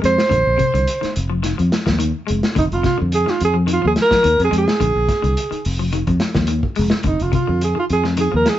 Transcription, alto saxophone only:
0.05 1.12 C5 loud
2.59 2.65 D#4 medium
2.73 2.84 F4 medium
2.86 2.98 F4 medium
3.15 3.31 G#4 loud
3.30 3.41 F4 medium
3.45 3.56 G#4 loud
3.73 3.84 F4 medium
3.87 3.92 G#4 loud
4.02 4.39 A#4 loud
4.44 4.54 G#4 medium
4.58 5.64 G#4 medium
7.07 7.24 D#4 medium
7.22 7.34 F4 medium
7.34 7.60 F4 medium
7.64 7.77 G#4 medium
7.79 7.85 F4 medium
7.92 8.05 G#4 medium
8.21 8.33 G#4 medium
8.36 8.51 A#4 medium
8.49 8.59 G#4 loud

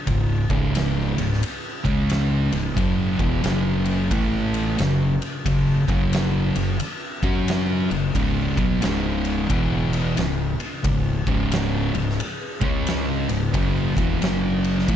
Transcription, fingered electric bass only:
0.07 0.47 C#1 medium
0.50 1.13 C#1 loud
1.18 1.40 C#1 medium
1.85 2.48 C#2 medium
2.53 2.76 C#1 medium
2.77 3.17 F#1 medium
3.19 3.42 E1 medium
3.45 4.08 F#1 medium
4.12 4.75 A1 medium
4.80 5.19 F#1 medium
5.46 5.86 F#1 medium
5.89 6.52 F#1 medium
6.56 6.79 F#1 medium
7.23 7.87 F#2 medium
7.91 8.14 F#1 medium
8.15 8.55 C#1 medium
8.58 8.81 B1 medium
8.83 9.47 C#1 medium
9.50 10.14 E1 medium
10.18 10.58 C#1 medium
10.84 11.24 C#1 medium
11.27 11.91 C#1 medium
11.94 12.18 C#1 medium
12.62 13.25 C#2 medium
13.28 13.52 C#1 medium
13.54 13.94 F#1 medium
13.97 14.20 E1 loud
14.21 14.84 F#1 medium
14.88 14.96 A1 loud

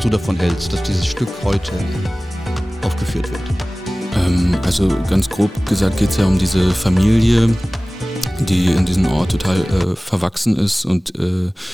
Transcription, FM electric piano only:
0.00 0.30 E3 medium
0.00 0.31 D4 medium
0.00 0.31 F#4 medium
0.00 0.31 G4 medium
0.39 1.21 E3 medium
0.39 1.22 D4 medium
0.39 1.22 F#4 medium
0.39 0.46 G#4 medium
0.47 1.25 A4 loud
1.29 1.43 A4 medium
1.29 1.43 D5 medium
1.44 1.54 B4 medium
1.44 1.54 E5 medium
1.54 1.69 B4 medium
1.54 1.68 F#5 medium
1.69 1.94 A4 medium
1.69 1.94 D5 medium
1.79 2.31 G3 medium
1.79 2.31 B3 medium
1.79 1.88 F4 medium
1.87 2.35 F#4 loud
2.46 3.28 G3 medium
2.46 3.29 B3 medium
2.46 3.29 F#4 loud
3.61 3.85 D5 medium
3.86 4.08 G3 medium
3.86 4.08 B3 medium
3.86 4.09 F#4 loud
3.86 4.11 A5 medium
4.12 4.44 C3 medium
4.12 4.44 A3 medium
4.12 4.45 D4 medium
4.12 4.45 E4 loud
4.53 5.35 C3 medium
4.53 5.35 A3 medium
4.53 5.36 D4 medium
4.53 5.36 E4 medium
5.68 5.82 B4 medium
5.68 5.82 E5 medium
5.83 5.94 A4 medium
5.83 5.93 D5 medium
5.94 6.08 G4 medium
5.94 6.08 C5 medium
6.09 6.34 E4 medium
6.09 6.20 A4 medium
6.19 6.51 B2 medium
6.19 6.51 B3 medium
6.19 6.52 D4 medium
6.19 6.52 A4 loud
6.60 7.42 B2 medium
6.60 7.42 B3 medium
6.60 7.43 D4 medium
6.60 7.43 A4 loud
8.00 8.22 B2 medium
8.00 8.22 B3 medium
8.00 8.22 D4 medium
8.00 8.23 A4 loud
8.26 8.58 E3 medium
8.26 8.58 D4 medium
8.26 8.59 F#4 medium
8.26 8.59 G4 loud
8.67 9.49 E3 medium
8.67 9.49 D4 medium
8.67 9.30 F#4 medium
8.67 8.73 G#4 medium
8.75 9.34 A4 loud
9.57 9.71 B4 medium
9.57 9.70 F#5 medium
9.72 9.82 B4 medium
9.72 9.81 E5 medium

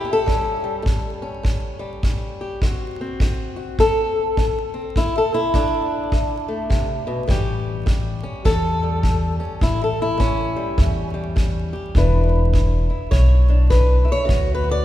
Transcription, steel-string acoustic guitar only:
0.00 0.23 A2 medium
0.00 0.28 G4 medium
0.05 0.25 C#4 soft
0.13 2.40 A4 medium
0.26 0.81 A2 medium
0.26 0.63 G3 soft
0.26 1.21 C#4 soft
0.64 1.78 G3 soft
0.83 1.39 A2 medium
1.22 2.59 C#4 soft
1.43 1.98 A2 medium
1.79 2.61 G3 soft
2.03 2.57 A2 medium
2.41 2.60 G4 soft
2.63 3.16 D3 medium
2.63 3.00 C4 soft
2.63 3.56 F#4 soft
3.01 4.73 C4 soft
3.21 3.75 D3 medium
3.56 3.80 F#4 soft
3.79 4.33 D3 medium
3.79 4.96 A4 loud
4.37 4.91 D3 medium
4.74 4.93 C4 soft
4.97 5.50 D3 medium
4.97 5.16 E4 medium
5.18 5.34 A4 medium
5.33 5.54 C4 soft
5.33 6.12 E4 medium
5.54 6.08 D3 medium
5.54 7.29 D4 medium
6.13 6.67 D3 medium
6.48 7.29 A3 soft
6.70 7.06 C3 medium
7.07 7.27 B2 medium
7.28 7.82 A2 medium
7.28 8.82 G3 soft
7.28 8.23 C#4 soft
7.28 8.45 G4 medium
7.86 8.41 A2 medium
8.23 9.39 C#4 soft
8.45 8.99 A2 medium
8.45 9.62 A4 loud
8.83 10.55 G3 soft
9.03 9.58 A2 medium
9.40 9.60 C#4 soft
9.62 10.16 A2 medium
9.62 9.82 E4 medium
9.84 10.01 A4 medium
10.02 10.79 E4 medium
10.17 10.73 A2 medium
10.17 11.95 C#4 medium
10.56 11.13 G3 soft
10.78 11.32 A2 medium
11.14 11.95 G3 soft
11.36 11.91 A2 medium
11.73 11.93 G4 soft
11.96 12.50 E2 medium
11.96 13.48 D4 soft
11.96 12.89 E4 soft
11.96 13.11 B4 soft
12.54 13.08 E2 medium
12.90 14.03 E4 soft
13.11 13.66 E2 medium
13.11 13.70 C#5 medium
13.49 14.27 D4 soft
13.70 14.25 E2 medium
13.70 14.09 B4 medium
14.05 14.26 E4 soft
14.12 14.50 C#5 medium
14.25 14.81 D3 medium
14.25 14.63 F#4 soft
14.55 14.71 B4 medium
14.64 14.85 F#4 soft
14.71 14.85 D5 medium

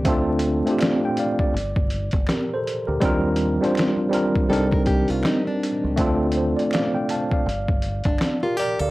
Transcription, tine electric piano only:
0.04 0.48 A3 loud
0.04 0.48 C4 loud
0.04 0.49 D4 loud
0.04 0.50 F4 loud
0.09 0.50 A4 loud
0.66 1.54 A3 medium
0.66 1.54 C4 medium
0.66 1.55 D4 medium
0.66 1.55 F4 medium
0.70 1.56 G4 medium
0.79 1.01 D5 medium
0.79 1.01 F5 medium
1.05 1.17 G5 medium
1.19 1.39 D5 medium
1.19 1.39 F5 medium
1.40 1.75 D5 medium
2.29 2.50 G4 medium
2.29 2.50 A#4 medium
2.54 2.88 A4 medium
2.54 2.87 C5 medium
2.87 3.23 G4 medium
2.87 3.04 A#4 medium
3.00 3.44 G3 loud
3.00 3.45 C4 loud
3.00 3.45 D4 loud
3.00 3.46 F4 loud
3.05 3.46 A#4 loud
3.61 4.02 G3 medium
3.61 4.02 C4 medium
3.61 4.03 D4 medium
3.61 4.04 F4 medium
3.66 4.04 C5 medium
4.09 4.47 G3 medium
4.09 4.49 C4 medium
4.09 4.49 D4 medium
4.09 4.50 F4 medium
4.14 4.50 A#4 loud
4.48 5.69 G3 medium
4.48 5.70 C4 medium
4.48 5.70 D4 medium
4.48 5.71 D#4 medium
4.53 5.72 A#4 loud
5.96 6.40 A3 loud
5.96 6.41 C4 loud
5.96 6.42 D4 loud
6.00 6.42 F4 loud
6.00 6.36 A4 loud
6.37 6.58 A4 medium
6.37 6.58 C5 medium
6.57 6.71 D5 medium
6.74 6.94 D5 medium
6.74 6.94 F5 medium
6.95 7.08 G5 medium
7.10 7.32 F5 medium
7.10 7.31 A5 medium
7.33 7.68 D5 medium
7.33 7.68 F5 medium
8.43 8.57 G4 medium
8.43 8.57 A#4 medium
8.60 8.80 A#4 medium
8.60 8.80 D5 medium
8.82 8.90 D5 medium
8.82 8.90 F5 medium

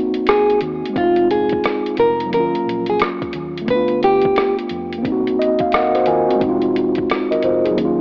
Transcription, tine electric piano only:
0.00 0.89 A#3 medium
0.00 0.92 C4 medium
0.00 0.94 D#4 medium
0.00 0.96 F#4 medium
0.89 2.26 G#3 medium
0.94 2.28 C4 medium
0.99 2.31 D#4 medium
1.03 2.33 F4 medium
2.25 3.62 F#3 medium
2.30 3.64 A#3 medium
2.35 3.67 C#4 medium
2.39 3.69 F4 medium
3.61 4.98 A3 medium
3.66 5.01 B3 medium
3.71 5.03 D4 medium
3.76 5.06 F4 medium
4.98 6.35 A#3 medium
5.03 5.70 C4 medium
5.07 5.73 D#4 medium
5.12 5.75 F#4 medium
5.40 5.59 D#5 medium
5.61 5.72 F5 medium
5.74 5.94 A#4 medium
5.74 5.94 D#5 medium
5.74 6.05 F#5 medium
5.95 6.07 F#4 medium
5.95 6.07 C5 medium
6.08 6.28 F4 medium
6.08 6.28 A#4 medium
6.08 6.39 G#5 medium
6.29 6.38 C4 medium
6.29 6.61 F#4 medium
6.35 7.72 G#3 medium
6.39 7.74 C4 medium
6.44 6.76 D#4 medium
6.49 6.78 F4 medium
7.31 7.43 A#4 medium
7.31 7.43 D#5 medium
7.44 7.64 F4 medium
7.44 7.64 C5 medium
7.65 7.98 D#4 medium
7.65 7.97 G#4 medium
7.71 8.01 F#3 medium
7.75 8.01 A#3 medium
7.80 8.01 C#4 medium
7.85 8.01 F4 medium

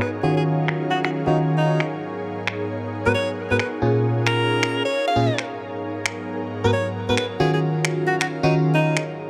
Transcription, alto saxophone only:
0.01 0.10 B4 medium
0.24 0.32 G#4 medium
0.37 0.43 G#4 medium
0.91 1.00 F#4 medium
1.05 1.10 F#4 medium
1.27 1.38 D#4 medium
1.58 1.86 D#4 medium
3.06 3.13 B4 medium
3.14 3.30 C#5 medium
3.51 3.56 B4 medium
3.60 3.68 B4 medium
4.26 4.82 A#4 medium
4.85 5.05 C#5 medium
5.07 5.44 F5 medium
6.64 6.71 B4 medium
6.73 6.88 C#5 medium
7.09 7.14 B4 medium
7.18 7.26 B4 medium
7.40 7.49 G#4 medium
7.54 7.59 G#4 medium
8.07 8.16 F#4 medium
8.21 8.26 F#4 medium
8.44 8.55 D#4 medium
8.74 9.02 D#4 medium

